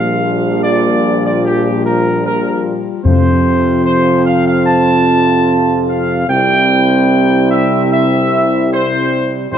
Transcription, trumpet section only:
Already playing: F5
0.63 D5
1.25 D5
1.45 G4
1.85 A#4
2.25 A#4
3.05 C5
3.85 C5
4.26 F5
4.47 F5
4.66 A5
5.89 F5
6.29 G5
7.51 E5
7.91 E5
8.72 C5
9.52 C5

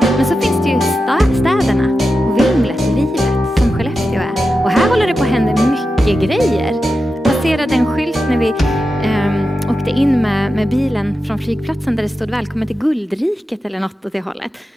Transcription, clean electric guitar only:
Already playing: G2 B3 D4
0.03 G3
0.41 D4
0.81 G4
1.20 C3
1.60 G3
2.00 D#4
2.39 D#3
2.78 D#4
3.18 G4
3.57 E2
3.96 G3
4.36 B3
4.76 E3
5.16 B3
5.57 G4
5.99 D#3
6.39 A#3
6.83 D#4
7.71 D#4
8.15 G4
8.59 G2 D3 G3 B3 D4 G4

